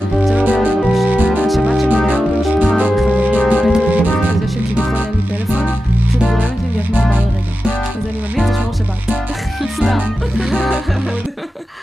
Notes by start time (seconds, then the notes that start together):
0.10 G1 D4 G4, long guiro
0.46 B3 D4 G4 B4, high conga, short guiro
0.65 D#4 G4, short guiro
0.82 B1 G4 B4, long guiro
1.18 D2 B3 D4 F4, high conga, low conga, short guiro
1.36 D#4 G4, short guiro
1.54 C2, long guiro
1.90 C4 D#4 G4, high conga, short guiro
2.08 D4 F4, short guiro
2.26 D#2, long guiro
2.45 D#4 G4
2.61 G2 C4 D#4 G4, high conga, short guiro
2.78 G#4 C5, short guiro
2.97 C2, long guiro
3.33 C4 D#4 G4, high conga, short guiro
3.50 high conga, short guiro
3.63 high conga
3.68 D#2, long guiro
3.75 high conga
3.87 low conga
3.99 low conga
4.04 G2 C4 D#4 G4, short guiro
4.11 low conga
4.22 low conga, short guiro
4.35 low conga
4.40 C2, high conga, long guiro
4.59 high conga
4.76 C4 D#4 G4, high conga, short guiro
4.95 short guiro
5.13 G2, high conga, long guiro
5.48 C2 C4 D#4 G4, high conga, short guiro
5.67 short guiro
5.84 A#1, high conga, long guiro
6.20 A#3 D4 F4, high conga, short guiro
6.40 short guiro
6.57 F2, high conga, long guiro
6.75 high conga
6.92 A#1 A#3 D4 F4, high conga, short guiro
7.12 short guiro
7.29 G1, high conga, long guiro
7.64 B3 D4 G4, high conga, short guiro
7.83 short guiro
8.01 D2, high conga, long guiro
8.36 G1 B3 D4 F4, high conga, short guiro
8.56 short guiro
8.73 G1, high conga, long guiro
9.08 B3 D4 F4, high conga, short guiro
9.27 B5, short guiro
9.33 G5
9.44 D2 G5, high conga, long guiro
9.62 D#5, high conga
9.79 G1 B3 D4 G4 F5, high conga, short guiro
9.99 D#5, short guiro
10.16 C2, high conga, long guiro
10.34 high conga
10.51 C4 D#4 G4, high conga, short guiro
10.71 short guiro
10.88 G2, high conga, long guiro